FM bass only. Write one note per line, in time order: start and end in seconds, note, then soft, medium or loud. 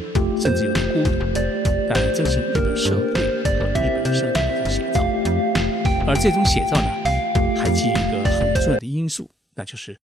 0.15 0.29 F1 loud
0.45 0.59 F2 loud
0.75 0.89 F1 loud
1.05 1.19 F1 loud
1.20 1.34 F1 loud
1.35 1.49 F1 medium
1.65 1.79 F1 loud
1.95 2.09 A1 medium
2.25 2.39 C2 medium
2.55 2.69 G1 loud
2.85 2.99 G2 medium
3.15 3.29 G1 loud
3.45 3.59 G1 loud
3.60 3.74 G1 medium
3.75 3.89 C2 loud
4.05 4.19 C3 medium
4.35 4.49 C2 loud
4.65 4.79 G1 medium
4.95 5.09 F1 loud
5.25 5.39 F2 loud
5.55 5.69 F1 loud
5.85 5.99 F1 loud
6.00 6.14 F1 medium
6.15 6.29 F1 loud
6.45 6.59 F1 loud
6.75 6.89 A1 medium
7.05 7.19 C2 loud
7.35 7.49 F1 loud
7.65 7.79 F2 loud
7.95 8.09 F1 loud
8.25 8.39 F1 loud
8.40 8.54 F1 loud
8.55 8.69 F1 loud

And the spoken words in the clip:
甚至有点孤独，但正是日本社会和日本人生活的一种写照。而这种写照呢，还基于一个很重要的因素，那就是